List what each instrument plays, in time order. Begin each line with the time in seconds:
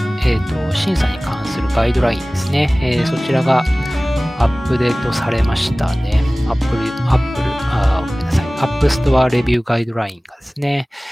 Already playing: fingered electric bass G#2, clean electric guitar C#4 F#4
0.00 clean electric guitar A#3, tenor saxophone F#4
0.22 tine electric piano A#2 F#3 G#3 C#4, clean electric guitar D#3 A#3 C#4 F#4, kick, closed hi-hat
0.35 fingered electric bass F#2
0.47 fingered electric bass D#2, clean electric guitar A#3 C#4 F#4, closed hi-hat
0.51 tenor saxophone D#4
0.60 fingered electric bass D#2
0.71 fingered electric bass G#2, clean electric guitar D#3 A#3 C#4 F#4, tenor saxophone C#4, closed hi-hat
0.85 muted fingered electric bass stroke
0.95 fingered electric bass C#2, tine electric piano C#3 F#3 B3 D#4, clean electric guitar F#3 B3 D#4 G#4, kick, closed hi-hat
1.00 tenor saxophone B3
1.16 tenor saxophone D#4
1.21 fingered electric bass G#1, snare, closed hi-hat
1.26 tenor saxophone C#4
1.44 tine electric piano C#3 F#3 B3 D#4, clean electric guitar F#3 B3 D#4 G#4, muted fingered electric bass stroke, snare, closed hi-hat
1.59 fingered electric bass B1
1.70 clean electric guitar B3 D#4 G#4, snare, closed hi-hat
1.76 tenor saxophone B3
1.94 tine electric piano C#3 F#3 B3 F#4, clean electric guitar F#3 B3 D#4 G#4, kick, snare, closed hi-hat
2.00 tenor saxophone C#4
2.20 clean electric guitar B3 D#4 G#4, snare, closed hi-hat
2.33 fingered electric bass F#2
2.44 clean electric guitar F#3 B3 D#4 G#4, closed hi-hat
2.68 fingered electric bass E2, tine electric piano D3 F#3 A3 E4, clean electric guitar F#3 B3 D4 A4, kick, closed hi-hat
2.92 fingered electric bass E3, closed hi-hat
2.98 tenor saxophone E4
3.17 tine electric piano D3 F#3 A3 F#4, clean electric guitar F#3 B3 D4 A4, snare, closed hi-hat
3.31 fingered electric bass E3
3.42 clean electric guitar B3 D4 A4, tenor saxophone F#4, closed hi-hat
3.66 tine electric piano D3 F#3 A3 C#4, clean electric guitar F#3 B3 D4 A4, muted fingered electric bass stroke, kick, snare, closed hi-hat
3.80 fingered electric bass C#3
3.91 fingered electric bass B1, clean electric guitar B3 D4 A4, tenor saxophone D4, snare, closed hi-hat
4.05 fingered electric bass B1
4.16 fingered electric bass E3, clean electric guitar F#3 B3 D4 A4, tenor saxophone B3, snare, closed hi-hat
4.28 muted fingered electric bass stroke
4.40 fingered electric bass G#1, tine electric piano C#3 G#3 A#3 F#4, clean electric guitar F#3 C#4 D#4 A#4, tenor saxophone C#4, kick, closed hi-hat
4.53 muted fingered electric bass stroke
4.65 fingered electric bass D#2, closed hi-hat
4.89 tine electric piano C#3 G#3 A#3 F#4, clean electric guitar F#3 C#4 D#4 A#4, muted fingered electric bass stroke, snare, closed hi-hat
5.02 fingered electric bass G#1
5.14 clean electric guitar C#4 D#4 A#4, closed hi-hat
5.38 fingered electric bass F#1, tine electric piano E3 G3 A#3 F#4, clean electric guitar G3 C#4 E4 A#4, kick, closed hi-hat
5.63 clean electric guitar C#4 E4 A#4, tine electric piano E5, closed hi-hat
5.77 fingered electric bass A#1
5.87 clean electric guitar G3 C#4 E4 A#4, tine electric piano F#5, closed hi-hat
6.12 fingered electric bass B1, tine electric piano D3 A3 C#4 E4, clean electric guitar D4 E4 A4 C#5, kick, crash
6.36 fingered electric bass B1, closed hi-hat
6.50 fingered electric bass B1
6.61 tine electric piano D3 A3 C#4 E4, tenor saxophone C#4, clean electric guitar D4 E4 A4 C#5, snare, closed hi-hat
6.86 closed hi-hat
6.99 fingered electric bass B2
7.10 tine electric piano D3 A3 C#4 E4, clean electric guitar D4 E4 A4 C#5, tenor saxophone E4, kick, closed hi-hat
7.25 muted fingered electric bass stroke
7.35 fingered electric bass B1, tenor saxophone D4, clean electric guitar E4 A4 C#5, closed hi-hat
7.59 fingered electric bass B1, tenor saxophone C#4, clean electric guitar D4 E4 A4 C#5, closed hi-hat
7.73 fingered electric bass B1
7.83 fingered electric bass A1, tine electric piano D3 A3 C#4 E4, clean electric guitar D4 E4 A4 C#5, kick, closed hi-hat
7.98 muted fingered electric bass stroke
8.08 fingered electric bass A1, tenor saxophone B3, closed hi-hat
8.22 fingered electric bass E2
8.32 tine electric piano D3 A3 F#4 C#5, clean electric guitar D4 E4 A4 C#5, tenor saxophone D4, snare, closed hi-hat
8.57 snare, closed hi-hat
8.70 fingered electric bass A1
8.81 tine electric piano D3 A3 E4 C#5, clean electric guitar D4 E4 A4 C#5, kick, snare, closed hi-hat
8.94 fingered electric bass B1
9.06 clean electric guitar E4 A4 C#5, tine electric piano E5, kick, snare, closed hi-hat
9.30 clean electric guitar D4 E4 A4 C#5, tine electric piano G#5, snare, closed hi-hat
9.43 fingered electric bass B1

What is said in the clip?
えーと、審査に関するガイドラインですね。えー、そちらがアップデートされましたね。Apple、Apple、あ、ごめんなさい。App Store レビューガイドラインがですね、